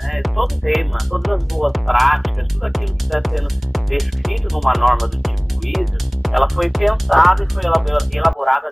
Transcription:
0.12 0.22 C2 medium
0.25 kick loud
0.37 0.47 C2 medium
0.50 0.59 D2 medium
0.50 open hi-hat medium
0.62 0.72 C2 loud
0.75 kick loud
0.87 0.97 C2 medium
1.00 1.09 C2 loud
1.00 open hi-hat loud
1.12 1.22 C2 medium
1.25 kick loud
1.37 1.47 C2 medium
1.50 1.59 C2 loud
1.50 open hi-hat loud
1.62 1.72 C2 medium
1.75 kick loud
1.87 1.97 C2 medium
2.00 2.09 C2 loud
2.00 open hi-hat loud
2.12 2.22 C2 medium
2.25 kick loud
2.37 2.47 D2 medium
2.50 2.59 G1 medium
2.50 open hi-hat medium
2.62 2.72 C2 medium
2.75 kick loud
2.75 closed hi-hat medium
2.87 2.97 C2 medium
2.87 closed hi-hat soft
3.00 3.09 C2 loud
3.00 open hi-hat loud
3.12 3.22 C2 medium
3.12 closed hi-hat soft
3.25 kick loud
3.25 closed hi-hat medium
3.37 3.47 C2 medium
3.37 closed hi-hat soft
3.50 3.59 C2 medium
3.50 open hi-hat medium
3.62 3.72 C2 medium
3.62 closed hi-hat soft
3.75 kick loud
3.75 closed hi-hat medium
3.87 3.97 C2 medium
3.87 closed hi-hat soft
4.00 4.09 C2 loud
4.00 open hi-hat loud
4.12 4.22 C2 medium
4.12 closed hi-hat soft
4.25 kick loud
4.25 closed hi-hat medium
4.37 4.47 C2 medium
4.37 closed hi-hat soft
4.50 4.59 D2 loud
4.50 open hi-hat medium
4.62 4.72 C2 medium
4.62 closed hi-hat soft
4.75 kick loud
4.75 closed hi-hat medium
4.87 4.97 C2 medium
4.87 closed hi-hat soft
5.00 5.09 C2 loud
5.00 open hi-hat loud
5.12 5.22 C2 medium
5.12 closed hi-hat soft
5.25 kick loud
5.25 closed hi-hat medium
5.37 5.47 C2 medium
5.37 closed hi-hat soft
5.50 5.59 C2 loud
5.50 open hi-hat medium
5.62 5.72 C2 medium
5.62 closed hi-hat soft
5.75 kick loud
5.75 closed hi-hat medium
5.87 5.97 C2 medium
5.87 closed hi-hat soft
6.00 6.09 C2 medium
6.00 open hi-hat loud
6.12 6.22 C2 medium
6.12 closed hi-hat soft
6.25 kick loud
6.25 closed hi-hat medium
6.37 6.47 C2 medium
6.37 closed hi-hat soft
6.50 6.59 D2 loud
6.50 open hi-hat medium
6.62 6.72 C2 loud
6.62 closed hi-hat soft
6.75 kick loud
6.75 closed hi-hat medium
6.87 6.97 C2 medium
6.87 closed hi-hat soft
7.00 7.09 C2 loud
7.00 open hi-hat medium
7.12 7.22 C2 medium
7.12 closed hi-hat soft
7.25 kick loud
7.25 closed hi-hat medium
7.37 7.47 C2 medium
7.37 closed hi-hat soft
7.50 7.59 C2 medium
7.50 open hi-hat medium
7.62 7.72 C2 medium
7.62 closed hi-hat soft
7.75 kick loud
7.75 closed hi-hat medium
7.87 7.97 C2 medium
7.87 closed hi-hat soft
8.00 8.09 C2 medium
8.00 open hi-hat loud
8.12 8.22 C2 medium
8.12 closed hi-hat soft
8.25 kick loud
8.25 closed hi-hat medium

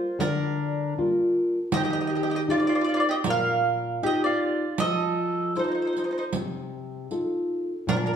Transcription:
0.00 0.17 F4 medium
0.00 0.18 C5 medium
0.19 0.94 D3 medium
0.19 0.93 D4 medium
0.19 0.92 A#4 medium
0.19 riq medium
0.98 1.58 G3 soft
0.98 1.59 A#3 soft
0.98 1.59 F4 medium
1.72 2.46 D#3 medium
1.72 1.81 D#5 loud
1.72 riq medium
1.76 1.82 G4 medium
1.83 1.89 G4 medium
1.83 1.90 D#5 medium
1.90 1.97 G4 medium
1.90 1.98 D#5 medium
2.00 2.06 G4 medium
2.00 2.06 D#5 medium
2.07 2.15 G4 medium
2.07 2.13 D#5 medium
2.15 2.21 G4 medium
2.15 2.20 D#5 medium
2.23 2.28 G4 medium
2.23 2.28 D#5 medium
2.30 2.34 G4 medium
2.30 2.35 D#5 medium
2.35 2.40 G4 medium
2.35 2.41 D#5 medium
2.48 3.09 D#4 medium
2.48 3.10 F4 soft
2.48 2.57 F4 medium
2.48 3.10 G4 medium
2.48 2.57 D5 medium
2.58 2.65 F4 medium
2.58 2.66 D5 medium
2.67 2.74 F4 medium
2.67 2.74 D5 medium
2.75 2.80 F4 medium
2.75 2.82 D5 medium
2.81 2.88 F4 medium
2.81 2.91 D5 medium
2.89 2.95 F4 medium
2.94 3.02 F4 medium
2.94 2.98 D5 medium
3.00 3.04 D5 medium
3.09 3.14 G4 medium
3.09 3.16 D#5 medium
3.24 4.00 A#2 medium
3.24 3.98 A#4 loud
3.24 riq medium
3.30 4.00 F5 loud
4.03 4.63 D#4 medium
4.03 4.64 F4 medium
4.03 4.22 G4 loud
4.03 4.64 G4 medium
4.03 4.24 D#5 loud
4.24 4.76 F4 medium
4.24 4.75 D5 medium
4.78 5.54 F3 medium
4.78 5.52 A4 medium
4.78 5.52 D#5 loud
4.78 riq medium
5.55 6.18 D#4 soft
5.55 5.65 D#4 medium
5.55 6.18 F4 soft
5.55 6.18 A4 soft
5.55 5.63 C5 medium
5.55 riq soft
5.64 5.70 C5 soft
5.68 5.73 D#4 soft
5.68 5.79 C5 soft
5.75 5.81 D#4 soft
5.82 5.90 D#4 soft
5.82 5.86 C5 soft
5.87 5.95 C5 soft
5.93 5.97 D#4 soft
5.93 riq soft
5.98 6.03 D#4 soft
5.98 6.03 C5 medium
6.04 6.10 D#4 soft
6.04 6.10 C5 medium
6.11 6.17 D#4 soft
6.11 6.16 C5 soft
6.18 6.24 D#4 medium
6.18 6.23 C5 medium
6.33 7.08 C3 medium
6.33 riq medium
7.11 7.73 D#4 soft
7.11 7.73 F4 soft
7.11 7.73 A4 medium
7.11 riq soft
7.87 8.16 A#2 medium
7.87 7.96 D4 medium
7.87 7.95 A#4 loud
7.87 riq medium
7.97 8.04 D4 medium
7.97 8.04 A#4 medium
8.06 8.12 D4 medium
8.06 8.12 A#4 medium

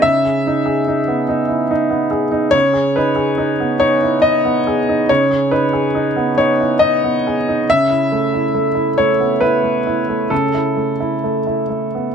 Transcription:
0.00 2.50 C#3 medium
0.00 0.17 D#4 medium
0.00 2.54 E5 loud
0.24 0.58 G#4 soft
0.47 0.80 D#4 soft
0.66 1.00 G#4 soft
0.88 1.21 D#4 soft
1.08 1.42 B3 soft
1.29 1.62 D#4 medium
1.49 1.70 E4 soft
1.71 2.04 D#4 medium
1.90 2.24 B3 soft
2.11 2.45 G#4 soft
2.32 2.54 D#4 medium
2.51 5.04 C#3 medium
2.51 2.95 C#5 loud
2.73 3.09 G#4 soft
2.96 3.31 D#4 soft
2.96 3.82 B4 medium
3.16 3.51 G#4 soft
3.38 3.73 D#4 medium
3.60 3.95 B3 soft
3.80 4.15 D#4 medium
3.80 4.23 C#5 medium
4.03 4.25 E4 soft
4.22 4.58 D#4 soft
4.22 5.08 D#5 medium
4.45 4.79 B3 soft
4.67 5.01 G#4 soft
4.89 5.23 D#4 soft
5.09 7.63 C#3 medium
5.09 5.52 C#5 medium
5.31 5.65 G#4 soft
5.51 5.86 D#4 soft
5.51 6.38 B4 medium
5.73 6.08 G#4 medium
5.95 6.29 D#4 medium
6.16 6.51 B3 soft
6.38 6.72 D#4 soft
6.38 6.81 C#5 medium
6.60 6.81 E4 soft
6.79 7.15 D#4 medium
6.79 7.66 D#5 medium
7.04 7.37 B3 soft
7.27 7.60 G#4 soft
7.48 7.68 D#4 soft
7.70 10.29 C#3 medium
7.70 8.98 E5 loud
7.90 8.23 E4 soft
8.12 8.45 A3 soft
8.34 8.67 E4 soft
8.55 8.88 A3 soft
8.75 9.10 E4 soft
8.98 9.33 A3 medium
8.98 9.41 C#5 medium
9.20 9.41 B3 soft
9.41 9.77 E4 soft
9.41 10.31 B4 medium
9.63 9.99 A3 soft
9.87 10.22 E4 soft
10.09 10.45 A3 soft
10.30 12.14 C#3 medium
10.30 12.14 A4 medium
10.54 10.92 E4 soft
10.77 11.15 A3 soft
11.00 11.39 E4 soft
11.24 11.62 A3 soft
11.47 11.85 E4 soft
11.69 12.08 A3 soft
11.95 12.14 B3 soft

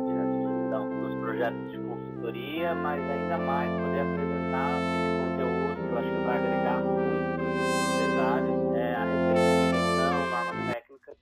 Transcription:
0.00 1.69 C4 medium
0.00 2.13 A4 medium
0.05 0.81 C2 medium
0.05 0.23 F4 soft
0.05 0.48 A4 medium
0.46 0.66 F4 soft
0.46 0.89 C5 medium
0.90 1.64 C2 medium
0.90 1.07 E4 soft
0.90 1.34 C5 medium
1.32 1.48 E4 soft
1.32 1.74 A#4 medium
1.73 2.48 C2 medium
1.73 1.89 E4 soft
1.73 2.18 A4 soft
2.16 2.32 E4 soft
2.16 2.56 G4 medium
2.56 5.73 F2 medium
2.56 4.14 A3 medium
2.56 4.14 C4 medium
2.56 2.95 F4 medium
2.56 4.14 F4 medium
2.97 3.39 A4 medium
3.38 3.80 D5 medium
3.79 4.17 C5 medium
4.18 5.74 A3 medium
4.18 5.74 C4 medium
4.18 5.74 F4 medium
4.18 5.35 A4 loud
5.37 5.76 A4 medium
5.76 8.92 E2 medium
5.76 7.35 G3 medium
5.76 7.35 C4 medium
5.76 7.36 G4 medium
5.76 6.80 A#4 medium
6.97 7.37 G4 medium
7.38 8.78 G3 medium
7.38 8.93 C4 medium
7.38 8.79 G4 medium
7.38 8.55 C5 loud
8.95 10.23 F2 medium
8.95 10.22 A3 medium
8.95 10.23 C4 loud
8.95 10.22 F4 medium
8.95 9.32 F4 loud
9.35 9.72 A4 loud
9.73 10.14 D5 loud
10.13 10.51 C5 loud
10.52 10.73 A1 medium
10.52 10.73 A3 medium
10.52 10.73 C4 loud
10.52 10.73 F4 medium
10.52 10.73 A4 loud

